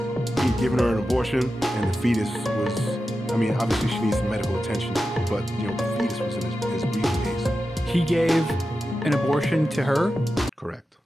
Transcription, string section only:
Already playing: C#3 G#3 A#3 F4
0.79 F4
4.12 A#3
7.46 C#3 G#3

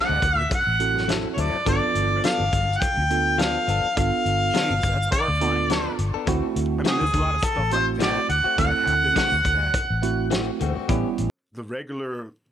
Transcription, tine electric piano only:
Already playing: C4 E4 F#4 A4
0.80 C4 E4 F#4 A4
1.66 B3 D4 F4 A4
3.10 B3 D4 F4 A4
3.97 B3 D4 F4 A4
5.41 B3 D4 F4 A4
6.27 A3 C4 E4 F#4
7.72 A3 C4 E4 F#4
8.58 A3 C4 E4 A4
10.02 A3 C4 E4 F#4
10.88 G3 B3 C#4 E4

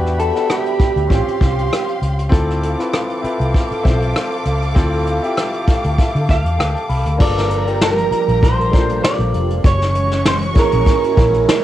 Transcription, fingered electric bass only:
Already playing: E2
0.80 muted fingered electric bass stroke
0.96 D2
1.11 A1
1.27 muted fingered electric bass stroke
1.41 C2
2.02 C#2
2.32 D2
3.24 muted fingered electric bass stroke
3.40 C2
3.71 muted fingered electric bass stroke
3.85 B1
4.46 C#2
4.76 D2
5.68 muted fingered electric bass stroke
5.85 D2
6.15 D3
6.29 D2
6.45 E2
6.59 D2
6.89 C2
7.06 D2
7.20 G1
8.11 muted fingered electric bass stroke
8.28 A#1
9.19 A#1
9.34 F1
9.64 F#1
10.56 muted fingered electric bass stroke
10.73 A#1
11.17 A#1

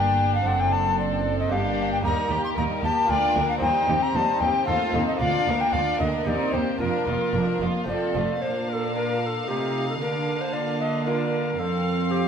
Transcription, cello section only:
Already playing: G2
0.47 F#2
1.52 G2
2.05 D#2
2.31 D#2
2.57 D#2
2.83 D#2
3.10 D2
3.36 D2
3.62 D#2
3.88 D#2
4.15 D#2
4.42 D#2
4.68 D#2
4.94 D#2
5.21 D2
5.47 D2
5.74 D2
6.01 D2
6.27 D#2
6.54 D#2
6.81 F2
7.08 F2
7.35 F2
7.62 F2
7.88 F2
8.15 F2
8.42 A#2
9.48 C3
10.01 D3
11.59 F2

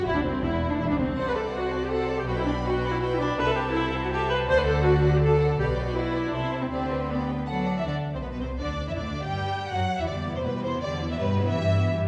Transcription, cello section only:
0.05 E2
0.15 D2
0.24 C2
0.43 E2
0.70 D2
0.80 E2
0.89 D2
0.99 C2
1.17 C3
2.27 B2
3.38 C3
4.48 D3
5.58 B2
6.32 C3
6.72 D3
7.48 F#3
7.77 E3
7.86 D3
8.15 C3
8.23 B2
8.33 B2
8.42 C3
8.61 D3
8.88 E3
8.98 D3
9.26 G3
9.72 F#3
10.00 E3
10.09 D3
10.36 C3
10.46 B2
10.55 B2
10.65 C3
10.83 D3
11.11 E3
11.21 B2
11.48 E3

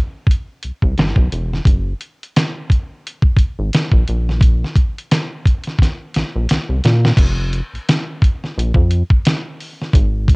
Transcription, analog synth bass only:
0.65 C2
0.83 C2
0.98 G1
1.17 B1
1.33 E1
1.66 F#1
3.38 G#1
3.59 G#1
3.93 A#1
4.09 A#1
6.16 A#1
6.36 A#1
6.51 C2
6.69 C2
6.85 A#2
7.18 F1
7.74 A#1
8.58 A#1
8.76 F2
9.95 G#1

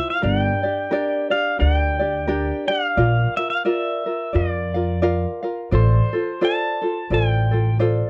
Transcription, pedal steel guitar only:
0.10 F5
0.24 F#5
0.41 G5
1.31 F5
1.60 F#5
1.77 G5
2.68 F5
3.37 E5
3.50 F5
3.66 E5
4.36 D5
5.75 C5
6.45 A5
7.14 G5

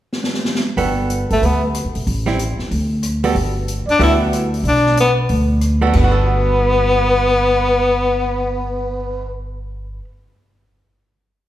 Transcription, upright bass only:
0.77 G1
1.31 G#1
1.42 D2
1.85 F#2
1.95 B1
2.07 A1
2.58 muted upright bass stroke
2.71 D2
3.35 G1
3.87 muted upright bass stroke
3.99 D2
4.63 B1
5.30 D2
5.93 G1

